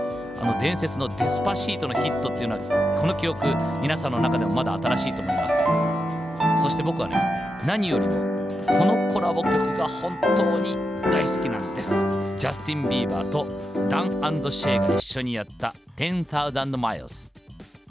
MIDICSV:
0, 0, Header, 1, 2, 480
1, 0, Start_track
1, 0, Tempo, 858369
1, 248, Time_signature, 3, 2, 24, 8
1, 248, Tempo, 759494
1, 1688, Tempo, 716846
1, 3128, Tempo, 792602
1, 3608, Tempo, 740741
1, 5048, Tempo, 780234
1, 6488, Tempo, 809717
1, 6968, Tempo, 898204
1, 8408, Tempo, 881057
1, 8888, Tempo, 782269
1, 9125, End_track
2, 0, Start_track
2, 0, Title_t, "Upright piano"
2, 0, Program_c, 0, 0
2, 0, Control_c, 0, 64, 127
2, 0, Note_on_c, 0, 35, 40
2, 0, Note_on_c, 0, 50, 34
2, 0, Note_on_c, 0, 59, 34
2, 0, Note_on_c, 0, 66, 33
2, 0, Note_on_c, 0, 71, 56
2, 0, Note_on_c, 0, 74, 70
2, 231, Note_off_c, 0, 50, 0
2, 232, Note_off_c, 0, 59, 0
2, 235, Note_off_c, 0, 66, 0
2, 246, Note_on_c, 0, 79, 65
2, 250, Note_off_c, 0, 74, 0
2, 253, Note_on_c, 0, 31, 38
2, 258, Control_c, 0, 64, 0
2, 262, Note_off_c, 0, 35, 0
2, 264, Note_off_c, 0, 71, 0
2, 384, Control_c, 0, 64, 127
2, 721, Note_off_c, 0, 31, 0
2, 727, Note_on_c, 0, 78, 66
2, 731, Note_off_c, 0, 79, 0
2, 734, Note_on_c, 0, 50, 31
2, 736, Note_on_c, 0, 59, 33
2, 744, Note_on_c, 0, 66, 34
2, 1185, Note_off_c, 0, 50, 0
2, 1186, Note_off_c, 0, 59, 0
2, 1190, Note_off_c, 0, 66, 0
2, 1199, Note_on_c, 0, 76, 69
2, 1205, Note_on_c, 0, 50, 35
2, 1207, Note_off_c, 0, 78, 0
2, 1211, Note_on_c, 0, 66, 38
2, 1214, Note_on_c, 0, 59, 33
2, 1660, Note_off_c, 0, 50, 0
2, 1663, Note_off_c, 0, 66, 0
2, 1665, Note_off_c, 0, 59, 0
2, 1676, Note_on_c, 0, 74, 68
2, 1682, Note_off_c, 0, 76, 0
2, 1688, Note_on_c, 0, 31, 44
2, 1699, Control_c, 0, 64, 0
2, 1804, Control_c, 0, 64, 127
2, 2150, Note_off_c, 0, 31, 0
2, 2154, Note_on_c, 0, 76, 63
2, 2158, Note_off_c, 0, 74, 0
2, 2163, Note_on_c, 0, 52, 36
2, 2165, Note_on_c, 0, 58, 34
2, 2167, Note_on_c, 0, 64, 37
2, 2624, Note_off_c, 0, 52, 0
2, 2625, Note_off_c, 0, 58, 0
2, 2626, Note_off_c, 0, 64, 0
2, 2646, Note_off_c, 0, 76, 0
2, 2652, Note_on_c, 0, 52, 38
2, 2657, Note_on_c, 0, 58, 39
2, 2657, Note_on_c, 0, 64, 39
2, 3101, Note_off_c, 0, 52, 0
2, 3103, Note_off_c, 0, 58, 0
2, 3103, Note_off_c, 0, 64, 0
2, 3119, Note_on_c, 0, 76, 69
2, 3124, Note_on_c, 0, 36, 46
2, 3138, Control_c, 0, 64, 0
2, 3254, Control_c, 0, 64, 127
2, 3376, Note_off_c, 0, 76, 0
2, 3378, Note_on_c, 0, 78, 57
2, 3436, Note_on_c, 0, 76, 61
2, 3437, Note_off_c, 0, 78, 0
2, 3495, Note_off_c, 0, 76, 0
2, 3500, Note_on_c, 0, 74, 62
2, 3554, Note_off_c, 0, 74, 0
2, 3561, Note_on_c, 0, 76, 62
2, 3592, Note_off_c, 0, 36, 0
2, 3602, Note_on_c, 0, 84, 81
2, 3612, Note_off_c, 0, 76, 0
2, 3615, Note_on_c, 0, 52, 37
2, 3621, Note_on_c, 0, 57, 39
2, 3623, Note_on_c, 0, 64, 38
2, 4061, Note_off_c, 0, 52, 0
2, 4064, Note_off_c, 0, 57, 0
2, 4065, Note_off_c, 0, 64, 0
2, 4080, Note_off_c, 0, 84, 0
2, 4085, Note_on_c, 0, 81, 84
2, 4094, Note_on_c, 0, 57, 41
2, 4097, Note_on_c, 0, 52, 39
2, 4097, Note_on_c, 0, 64, 41
2, 4540, Note_off_c, 0, 57, 0
2, 4541, Note_off_c, 0, 52, 0
2, 4541, Note_off_c, 0, 64, 0
2, 4557, Note_on_c, 0, 79, 87
2, 4561, Note_off_c, 0, 81, 0
2, 4568, Note_on_c, 0, 35, 50
2, 4571, Control_c, 0, 64, 0
2, 4688, Control_c, 0, 64, 127
2, 5037, Note_off_c, 0, 35, 0
2, 5062, Note_on_c, 0, 55, 41
2, 5065, Note_on_c, 0, 62, 41
2, 5066, Note_on_c, 0, 59, 39
2, 5512, Note_off_c, 0, 55, 0
2, 5514, Note_off_c, 0, 62, 0
2, 5515, Note_off_c, 0, 59, 0
2, 5528, Note_off_c, 0, 79, 0
2, 5535, Note_on_c, 0, 78, 83
2, 5545, Note_on_c, 0, 55, 41
2, 5547, Note_on_c, 0, 59, 43
2, 5550, Note_on_c, 0, 62, 44
2, 5988, Note_off_c, 0, 55, 0
2, 5989, Note_off_c, 0, 59, 0
2, 5990, Note_off_c, 0, 62, 0
2, 5999, Note_on_c, 0, 36, 47
2, 6008, Note_off_c, 0, 78, 0
2, 6014, Note_on_c, 0, 69, 74
2, 6016, Control_c, 0, 64, 0
2, 6130, Control_c, 0, 64, 127
2, 6470, Note_off_c, 0, 36, 0
2, 6488, Note_on_c, 0, 72, 73
2, 6493, Note_off_c, 0, 69, 0
2, 6498, Note_on_c, 0, 55, 37
2, 6503, Note_on_c, 0, 57, 37
2, 6504, Note_on_c, 0, 64, 41
2, 6949, Note_off_c, 0, 55, 0
2, 6952, Note_off_c, 0, 57, 0
2, 6952, Note_off_c, 0, 64, 0
2, 6964, Note_on_c, 0, 69, 71
2, 6968, Note_off_c, 0, 72, 0
2, 6975, Note_on_c, 0, 38, 47
2, 6977, Note_on_c, 0, 54, 35
2, 6978, Note_on_c, 0, 60, 34
2, 6979, Control_c, 0, 64, 0
2, 6981, Note_on_c, 0, 64, 37
2, 7065, Control_c, 0, 64, 127
2, 7410, Note_on_c, 0, 43, 45
2, 7418, Note_off_c, 0, 54, 0
2, 7419, Note_off_c, 0, 60, 0
2, 7420, Note_off_c, 0, 64, 0
2, 7425, Note_off_c, 0, 38, 0
2, 7434, Note_off_c, 0, 69, 0
2, 7435, Note_on_c, 0, 67, 58
2, 7448, Control_c, 0, 64, 0
2, 7560, Control_c, 0, 64, 127
2, 7897, Note_off_c, 0, 43, 0
2, 7928, Note_on_c, 0, 55, 30
2, 7931, Note_on_c, 0, 59, 30
2, 7934, Note_on_c, 0, 62, 33
2, 8388, Note_off_c, 0, 55, 0
2, 8389, Note_off_c, 0, 59, 0
2, 8391, Note_off_c, 0, 62, 0
2, 8415, Note_on_c, 0, 55, 31
2, 8417, Note_on_c, 0, 59, 34
2, 8419, Note_on_c, 0, 62, 37
2, 8655, Note_off_c, 0, 67, 0
2, 8869, Note_off_c, 0, 55, 0
2, 8870, Note_off_c, 0, 59, 0
2, 8871, Note_off_c, 0, 62, 0
2, 8896, Note_on_c, 0, 43, 53
2, 8898, Control_c, 0, 64, 0
2, 8899, Note_on_c, 0, 74, 46
2, 9019, Control_c, 0, 64, 127
2, 9055, Note_on_c, 0, 67, 45
2, 9056, Note_on_c, 0, 59, 44
2, 9125, Note_off_c, 0, 43, 0
2, 9125, Note_off_c, 0, 59, 0
2, 9125, Note_off_c, 0, 67, 0
2, 9125, Note_off_c, 0, 74, 0
2, 9125, End_track
0, 0, End_of_file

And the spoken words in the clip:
あの伝説の Despacito のヒットっていうのは この記憶皆さんの中でもまだ新しいと思います。そして僕はね何よりもこのコラボ曲が本当に大好きなんです。ジャスティン・ビーバーと ダンシェイが一緒にやった10,000 Miles